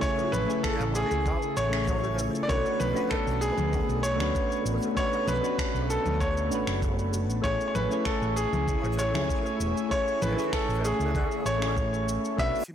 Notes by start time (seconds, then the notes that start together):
Already playing: C#3 A3 E4 G#4 C#5 G#5
0.00 A3 C#4 E4 G#4 C#5, kick, shaker
0.19 shaker
0.32 A1 B4, low conga, shaker
0.47 A3 C#4 E4 G#4, shaker
0.51 C#5
0.63 A4, finger snap, kick, shaker
0.80 A1, shaker
0.95 G#4, shaker
1.11 C#2, shaker
1.26 kick, shaker
1.42 shaker
1.57 A1 C#5, shaker
1.69 A3 C#4 E4, finger snap
1.73 G#4 C#5, shaker
1.88 kick, shaker
2.04 shaker
2.19 shaker
2.35 shaker
2.43 D5
2.47 B1 A3 B3 C#4 D4 F#4 B4 C#5, kick, shaker
2.66 shaker
2.80 B1 B4, low conga, shaker
2.94 A3 C#4 D4 F#4 B4, shaker
3.10 A4, finger snap, kick, shaker
3.27 B1, shaker
3.41 G#4, shaker
3.58 D2, low conga, shaker
3.73 kick, shaker
3.89 B1, shaker
4.03 C#5, shaker
4.16 A3 C#4 D4
4.20 D2 F#4 B4, finger snap, low conga, shaker
4.35 kick, shaker
4.52 shaker
4.65 A1, shaker
4.82 shaker
4.95 A3 C#4 D4 F#4 B4 C#5, kick, shaker
5.13 shaker
5.27 B1 B4, low conga, shaker
5.42 A3 C#4 D4 F#4 B4, shaker
5.59 finger snap, kick, shaker
5.75 B1, shaker
5.90 A4, shaker
6.05 D2, low conga, shaker
6.20 C#5, kick, shaker
6.37 shaker
6.47 A3 C#4
6.51 A1 D4 F#4 B4, shaker
6.67 F#1, finger snap, shaker
6.82 kick, shaker
6.99 shaker
7.13 shaker
7.30 A1, shaker
7.42 A1 A3 C#4 E4 G#4 C#5 G#5, kick, shaker
7.46 C#5
7.61 shaker
7.68 C#5
7.75 A1 B4, low conga, shaker
7.89 A3 C#4 E4 G#4, shaker
7.93 C#5
8.05 A4, finger snap, kick, shaker
8.22 A1, shaker
8.36 G#4, shaker
8.53 C#2, low conga, shaker
8.68 kick, shaker
8.84 A1, shaker
8.99 C#5, shaker
9.10 C#2 A3 C#4 E4
9.15 G#4 C#5, finger snap, low conga, shaker
9.29 kick, shaker
9.46 shaker
9.60 E1, shaker
9.77 shaker
9.89 A3 C#4 E4 G#4 C#5, kick, shaker
9.93 C#5
10.08 shaker
10.22 A1 B4, low conga, shaker
10.36 A3 C#4 E4 G#4 C#5, shaker
10.53 A4, finger snap, kick, shaker
10.69 A1, shaker
10.85 G#4, shaker
11.00 C#2, shaker
11.15 kick, shaker
11.32 shaker
11.46 A1 C#5, shaker
11.58 A3 C#4
11.62 E4 G#4 C#5, finger snap, shaker
11.77 kick, shaker
11.94 shaker
12.09 shaker
12.25 shaker
12.37 B1 A3 B3 C#4 D4 F#4 B4 E5, kick, shaker
12.55 shaker